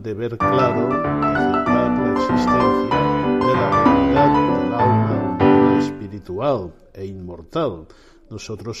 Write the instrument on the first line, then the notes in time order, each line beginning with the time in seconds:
grand piano
0.40 G1 G2 D5 D6
0.59 E5 E6
0.73 G3 B3 D4
0.91 D5 D6
1.04 D2 D3
1.22 E5 E6
1.35 G3 B3 D4 F#5 F#6
1.54 E5 E6
1.66 B1 B2 D5 D6
1.98 G3 B3 D4
2.16 C5 C6
2.29 B1 B2
2.47 D5 D6
2.60 G3 B3 D4 C5 C6
2.91 D2 D3 B4 B5
3.23 G3 B3 D4
3.41 C5 C6
3.54 G1 G2
3.72 D5 D6
3.85 C#2 C#3 B4 B5
4.16 D2 D3 A4 A5
4.34 B4 B5
4.48 F#3 C4 D4
4.79 A1 A2 A4 A5
5.10 F#3 C4 D4
5.40 G2 D3 B3 D4 G4 B4 G5